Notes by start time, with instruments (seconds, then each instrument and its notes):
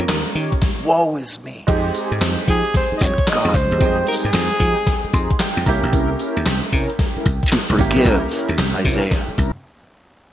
Already playing: grand piano A#3 C#4 F4 A#4, alto saxophone A#4
0.08 slap bass D#2, snare, clap, closed hi-hat, cowbell
0.35 slap bass D#3, analog polysynth D#4 G4 C#5, open hi-hat
0.52 kick, closed hi-hat
0.62 kick, snare
1.67 slap bass F2, grand piano G#3 C4 D#4 G4, analog polysynth D#4 G4 G#4, kick, closed hi-hat, crash, tambourine, cowbell
1.95 analog polysynth D#4 G4 G#4, closed hi-hat, tambourine, cowbell
2.12 slap bass G#2, closed hi-hat
2.21 slap bass F2, snare, clap, closed hi-hat, tambourine, cowbell
2.48 slap bass F3, analog polysynth D#4 G4 G#4, alto saxophone G#4, kick, open hi-hat, tambourine
2.65 closed hi-hat
2.74 alto saxophone C5, kick, snare, closed hi-hat, cowbell
2.91 analog polysynth D#4 G4 G#4, muted slap bass stroke
2.97 slap bass F2, alto saxophone D#5, kick, closed hi-hat, tambourine
3.03 alto saxophone C#5
3.18 kick, closed hi-hat
3.27 alto saxophone D#5, snare, clap, closed hi-hat, tambourine, cowbell
3.44 slap bass F2, analog polysynth D#4 G4 G#4
3.54 slap bass C#2, alto saxophone C5, kick, open hi-hat, tambourine
3.71 slap bass D#2, analog polysynth D#4 G4 G#4, closed hi-hat
3.80 slap bass F2, grand piano G3 C4 D#4 G5, analog polysynth D#4 G4 G#4, kick, closed hi-hat, tambourine, cowbell
3.86 grand piano G#3
4.07 analog polysynth D#4 G4 G#4, alto saxophone A#4, closed hi-hat, tambourine, cowbell
4.24 slap bass G#2, alto saxophone G#4, closed hi-hat
4.33 slap bass F2, snare, clap, closed hi-hat, tambourine, cowbell
4.60 slap bass F3, analog polysynth D#4 G4 G#4, kick, open hi-hat, tambourine
4.77 closed hi-hat
4.87 kick, snare, closed hi-hat, cowbell
5.04 muted slap bass stroke
5.13 slap bass F2, analog polysynth D#4 G4 G#4, grand piano C6, kick, closed hi-hat, tambourine
5.30 kick, closed hi-hat
5.39 grand piano G5, snare, clap, closed hi-hat, tambourine, cowbell
5.57 slap bass F2
5.66 slap bass C2, grand piano A#3 C#4 E4 G4, analog polysynth C#4 E4 A#4, kick, open hi-hat, tambourine
5.83 slap bass A#1, closed hi-hat
5.93 slap bass C2, analog polysynth C#4 E4 A#4, kick, closed hi-hat, tambourine, cowbell
6.19 analog polysynth C#4 E4 A#4, closed hi-hat, tambourine, cowbell
6.37 slap bass D#2, closed hi-hat
6.46 slap bass C2, snare, clap, closed hi-hat, tambourine, cowbell
6.72 slap bass C3, analog polysynth C#4 E4 A#4, kick, open hi-hat, tambourine
6.90 closed hi-hat
6.99 kick, snare, closed hi-hat, cowbell
7.16 analog polysynth C#4 E4 A#4, muted slap bass stroke
7.26 slap bass C2, kick, closed hi-hat, tambourine
7.43 kick, closed hi-hat
7.52 snare, clap, closed hi-hat, tambourine, cowbell
7.69 slap bass C2, analog polysynth C#4 E4 A#4
7.78 slap bass G#1, grand piano A#3 C#4 E4 G4, kick, open hi-hat, tambourine
7.96 slap bass A#1, analog polysynth C#4 E4 A#4, closed hi-hat
8.05 slap bass C2, analog polysynth C#4 E4 A#4, kick, closed hi-hat, tambourine, cowbell
8.31 analog polysynth C#4 E4 A#4, closed hi-hat, tambourine, cowbell
8.49 slap bass D#2, closed hi-hat
8.58 slap bass C2, snare, clap, closed hi-hat, tambourine, cowbell
8.85 slap bass C3, analog polysynth C#4 E4 A#4, kick, open hi-hat, tambourine
9.02 closed hi-hat
9.11 kick, snare, closed hi-hat, cowbell
9.28 muted slap bass stroke
9.38 slap bass C2, analog polysynth C#4 E4 A#4, kick, closed hi-hat, tambourine